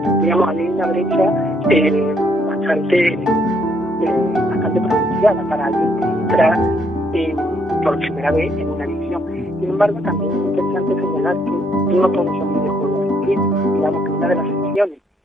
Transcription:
0.00 0.15 D3 soft
0.05 1.64 G2 medium
0.05 0.82 G4 medium
0.05 0.86 G5 medium
0.23 0.51 G3 soft
0.39 0.69 D4 soft
0.59 0.77 E4 soft
0.77 1.06 D4 soft
0.83 1.10 F#4 medium
0.83 1.11 F#5 medium
0.95 1.24 G3 soft
1.11 1.42 D3 soft
1.11 1.63 E4 medium
1.11 1.66 E5 medium
1.30 1.48 C3 soft
1.48 1.77 D3 soft
1.64 3.25 G2 medium
1.64 2.00 D4 medium
1.64 2.19 D5 medium
1.83 2.13 G3 soft
2.02 2.31 D4 soft
2.17 2.38 E4 soft
2.17 2.70 G4 medium
2.17 2.73 G5 medium
2.38 2.68 D4 soft
2.56 2.86 G3 soft
2.74 3.03 D3 soft
2.93 3.11 C3 soft
3.10 3.28 D3 soft
3.26 4.88 D2 medium
3.26 4.05 A4 medium
3.26 4.09 A5 medium
3.45 3.75 F#3 soft
3.62 3.93 E4 soft
3.81 4.00 F#4 soft
4.00 4.30 E4 soft
4.06 4.34 G4 medium
4.06 4.36 G5 medium
4.17 4.47 F#3 soft
4.35 4.67 A2 soft
4.35 4.88 F#4 medium
4.35 4.91 F#5 medium
4.55 4.74 G2 soft
4.74 5.03 A2 soft
4.90 6.53 D2 medium
4.90 5.71 A4 medium
4.90 5.74 A5 medium
5.11 5.40 F#3 soft
5.29 5.59 E4 soft
5.46 5.65 F#4 soft
5.64 5.95 E4 soft
5.73 6.00 G4 medium
5.73 6.02 G5 medium
5.83 6.13 F#3 soft
6.02 6.33 A2 soft
6.02 6.29 F#4 medium
6.02 6.30 F#5 medium
6.22 6.40 G2 soft
6.29 6.56 A4 medium
6.29 6.58 A5 medium
6.41 6.59 A2 soft
6.55 8.24 E2 medium
6.55 7.37 G4 medium
6.55 7.40 G5 medium
6.77 7.06 G3 soft
6.95 7.24 D4 soft
7.13 7.32 E4 soft
7.32 7.62 D4 soft
7.38 7.67 F#4 medium
7.38 7.68 F#5 medium
7.51 7.81 G3 soft
7.69 8.02 E3 soft
7.69 8.26 G4 medium
7.69 8.29 G5 medium
7.90 8.10 D3 soft
8.10 8.41 E3 soft
8.27 10.03 E2 soft
8.27 8.65 D4 soft
8.27 9.47 D5 medium
8.49 8.81 G3 soft
8.67 9.00 D4 soft
8.86 9.07 E4 soft
9.08 9.40 D4 soft
9.27 9.59 G3 soft
9.46 9.78 E3 soft
9.67 9.87 D3 soft
9.85 10.05 E3 soft
10.05 11.69 G2 soft
10.05 10.29 B5 soft
10.20 10.43 G3 soft
10.20 10.43 D5 soft
10.33 10.47 B3 soft
10.33 10.47 D4 soft
10.33 10.57 G4 soft
10.45 10.70 D3 soft
10.45 10.69 D5 soft
10.59 10.83 G3 soft
10.59 10.83 B5 soft
10.72 10.97 D3 soft
10.72 10.97 G4 soft
10.87 11.01 B3 soft
10.87 11.01 D4 soft
10.87 11.11 D5 soft
11.02 11.26 G3 soft
11.02 11.26 B5 soft
11.16 11.40 D3 soft
11.16 11.40 G4 soft
11.31 11.54 G3 soft
11.31 11.54 D5 soft
11.46 11.59 B3 soft
11.46 11.59 D4 soft
11.46 11.68 B5 soft
11.60 11.82 D3 soft
11.60 11.82 G4 soft
11.72 13.33 G2 medium
11.72 11.95 B5 medium
11.86 12.09 G3 soft
11.86 12.09 D5 soft
12.01 12.14 B3 soft
12.01 12.14 D4 soft
12.01 12.24 G4 soft
12.14 12.37 D3 soft
12.14 12.37 D5 soft
12.27 12.50 G3 soft
12.27 12.50 B5 medium
12.40 12.63 D3 soft
12.40 12.63 G4 soft
12.54 12.67 B3 soft
12.54 12.68 D4 soft
12.54 12.77 D5 medium
12.67 12.90 G3 soft
12.67 12.90 B5 soft
12.82 13.04 D3 soft
12.82 13.05 G4 medium
12.96 13.18 G3 soft
12.96 13.18 D5 soft
13.09 13.22 B3 soft
13.09 13.22 D4 soft
13.09 13.31 B5 soft
13.23 13.45 D3 soft
13.23 13.45 G4 soft
13.36 14.76 G2 medium
13.36 13.59 B5 medium
13.51 13.73 G3 soft
13.51 13.73 D5 medium
13.64 13.76 B3 soft
13.64 13.77 D4 soft
13.64 13.86 G4 soft
13.78 14.00 D3 soft
13.78 14.01 D5 soft
13.93 14.15 G3 soft
13.93 14.15 B5 medium
14.07 14.29 D3 soft
14.07 14.29 G4 soft
14.21 14.34 B3 soft
14.21 14.34 D4 soft
14.21 14.43 D5 soft
14.35 14.57 G3 soft
14.35 14.58 B5 soft
14.49 14.71 D3 soft
14.49 14.71 G4 soft
14.63 14.76 G3 soft
14.63 14.76 D5 soft

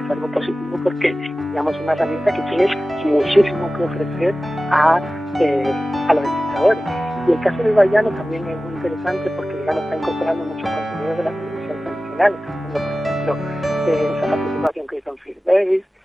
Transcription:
0.00 0.10 D3 medium
0.00 0.40 B3 soft
0.00 1.01 G4 medium
0.00 1.01 A4 soft
0.00 1.00 E5 medium
0.10 0.71 D3 medium
0.41 0.72 B3 soft
0.74 1.36 D3 medium
1.06 1.36 F#4 soft
1.38 3.19 G2 medium
1.68 2.90 D3 soft
1.68 1.97 D5 medium
1.98 3.20 B3 soft
1.98 2.31 E5 medium
2.28 3.21 D4 soft
2.28 2.58 F#5 medium
2.59 2.92 G5 medium
2.64 3.22 G4 soft
2.89 3.22 E5 medium
3.20 4.10 F#4 medium
3.20 4.09 D5 medium
3.25 5.01 D2 medium
3.55 4.71 A2 soft
3.84 5.01 D3 soft
4.13 5.01 F#3 soft
4.43 5.02 A3 soft
4.43 4.57 A5 medium
4.57 4.72 F#5 medium
4.73 5.02 D5 medium
5.03 6.83 G2 medium
5.33 6.52 D3 soft
5.33 5.66 F#5 medium
5.64 6.83 B3 soft
5.64 5.93 G5 medium
5.93 6.84 D4 soft
5.93 6.23 A5 medium
6.25 6.85 E4 medium
6.25 6.50 B5 medium
6.49 6.56 A5 medium
6.56 6.88 G5 medium
6.86 8.07 E2 medium
6.86 7.77 B4 medium
6.86 7.76 F#5 medium
7.16 8.08 B2 soft
7.48 8.09 E3 soft
7.80 8.11 G3 soft
8.10 8.73 D2 soft
8.43 8.74 A2 soft
8.75 10.60 G2 medium
9.07 10.29 D3 soft
9.07 9.72 D5 medium
9.38 10.60 G3 soft
9.71 10.61 A3 soft
9.71 10.00 G5 medium
10.00 10.61 D4 soft
10.00 10.66 A5 medium
10.63 12.43 A2 medium
10.63 11.82 C#5 medium
10.63 11.83 G5 medium
10.94 12.13 E3 soft
11.24 12.43 G3 soft
11.56 12.45 C#4 soft
11.86 12.45 E4 medium
12.47 14.23 D2 medium
12.75 13.94 A2 soft
12.75 13.07 D5 medium
13.05 13.67 E5 medium
13.10 14.25 D3 soft
13.38 14.25 F#3 soft
13.63 13.92 D5 loud
13.68 14.26 A3 soft
13.94 14.26 D5 medium
14.23 14.67 B3 medium
14.23 14.67 G4 medium
14.28 14.67 G2 medium
14.58 14.67 D3 soft

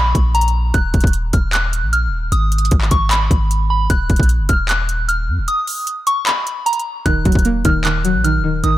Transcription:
0.00 0.13 A#1 loud
0.00 0.32 B5 medium
0.15 0.72 A#1 loud
0.15 kick medium
0.15 closed hi-hat medium
0.35 0.52 A#5 medium
0.35 closed hi-hat medium
0.41 closed hi-hat medium
0.48 closed hi-hat soft
0.74 0.93 D#1 loud
0.74 1.11 F#6 loud
0.74 kick loud
0.74 closed hi-hat medium
0.94 1.03 D#1 loud
0.94 kick medium
0.94 closed hi-hat soft
0.94 open hi-hat medium
1.01 1.32 D#1 loud
1.01 kick loud
1.01 closed hi-hat medium
1.07 closed hi-hat medium
1.13 closed hi-hat medium
1.33 1.84 D#1 loud
1.33 1.50 F6 medium
1.33 kick medium
1.33 closed hi-hat medium
1.53 1.90 F#6 medium
1.53 clap loud
1.53 closed hi-hat medium
1.73 closed hi-hat medium
1.83 2.09 A#1 loud
1.93 2.10 F6 medium
1.93 closed hi-hat medium
2.07 2.31 D#1 loud
2.32 2.70 G#1 loud
2.32 2.69 D#6 medium
2.32 closed hi-hat medium
2.52 closed hi-hat medium
2.58 closed hi-hat medium
2.65 closed hi-hat medium
2.71 2.91 G#1 loud
2.71 kick medium
2.71 closed hi-hat medium
2.81 clap medium
2.91 3.29 G#1 loud
2.91 3.08 C#6 medium
2.91 kick medium
2.91 closed hi-hat medium
3.11 3.67 B5 medium
3.11 clap loud
3.11 closed hi-hat medium
3.31 3.88 G#1 loud
3.31 kick medium
3.31 closed hi-hat medium
3.51 closed hi-hat medium
3.70 3.87 B5 medium
3.90 4.09 D#1 loud
3.90 4.27 F#6 loud
3.90 kick loud
3.90 closed hi-hat medium
4.10 4.19 D#1 loud
4.10 kick medium
4.10 closed hi-hat soft
4.10 open hi-hat medium
4.16 4.41 A#1 loud
4.16 kick loud
4.16 closed hi-hat medium
4.23 closed hi-hat medium
4.29 closed hi-hat medium
4.39 4.49 F#1 loud
4.49 5.30 D#1 loud
4.49 4.66 F6 medium
4.49 kick medium
4.49 closed hi-hat medium
4.69 5.06 F#6 medium
4.69 clap loud
4.69 closed hi-hat medium
4.89 closed hi-hat medium
5.08 5.25 F6 medium
5.08 closed hi-hat medium
5.28 5.39 F#2 loud
5.38 5.47 D#1 loud
5.48 5.85 D#6 medium
5.48 closed hi-hat medium
5.67 open hi-hat medium
5.87 closed hi-hat medium
6.07 6.24 C#6 medium
6.07 closed hi-hat medium
6.27 6.64 B5 medium
6.27 clap loud
6.27 closed hi-hat medium
6.47 closed hi-hat medium
6.66 6.83 A#5 medium
6.66 closed hi-hat medium
6.73 closed hi-hat medium
6.79 closed hi-hat soft
7.06 7.25 D#1 loud
7.06 7.64 D#3 medium
7.06 7.43 F#6 loud
7.06 kick loud
7.06 closed hi-hat medium
7.25 7.35 D#1 loud
7.25 8.03 F#3 medium
7.25 kick medium
7.25 closed hi-hat soft
7.25 open hi-hat medium
7.32 7.64 D#1 loud
7.32 kick loud
7.32 closed hi-hat medium
7.39 closed hi-hat medium
7.45 8.44 A#3 medium
7.45 closed hi-hat medium
7.65 8.16 D#1 loud
7.65 7.83 D#3 medium
7.65 7.82 F6 medium
7.65 kick medium
7.65 closed hi-hat medium
7.85 8.23 D#3 medium
7.85 8.22 F#6 medium
7.85 clap loud
7.85 closed hi-hat medium
8.04 8.64 F#3 medium
8.04 closed hi-hat medium
8.14 8.41 A#1 loud
8.24 8.43 D#3 medium
8.24 8.41 F6 medium
8.24 closed hi-hat medium
8.39 8.62 D#1 loud
8.44 8.62 D#3 medium
8.64 8.78 G#1 loud
8.64 8.78 D#3 medium
8.64 8.78 D#6 medium
8.64 closed hi-hat medium

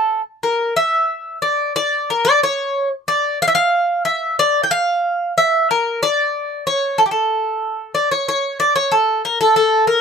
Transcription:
0.00 0.21 A4 medium
0.43 0.73 A#4 medium
0.76 1.38 E5 medium
1.42 1.72 D5 medium
1.76 2.09 D5 loud
2.10 2.26 A#4 medium
2.25 2.40 D5 medium
2.43 2.88 C#5 medium
3.08 3.38 D5 medium
3.42 3.47 F5 medium
3.48 3.54 E5 medium
3.55 4.02 F5 loud
4.05 4.36 E5 medium
4.39 4.63 D5 medium
4.63 4.70 G5 medium
4.71 5.32 F5 medium
5.38 5.67 E5 medium
5.71 6.00 A#4 medium
6.03 6.66 D5 medium
6.67 6.97 C#5 medium
6.98 7.05 A4 medium
7.06 7.11 G4 medium
7.11 7.91 A4 medium
7.95 8.11 D5 medium
8.11 8.27 C#5 medium
8.29 8.59 C#5 medium
8.60 8.75 D5 medium
8.76 8.91 C#5 medium
8.92 9.22 A4 medium
9.25 9.39 A#4 medium
9.41 9.55 A4 medium
9.56 9.86 A4 loud
9.87 10.00 A#4 medium

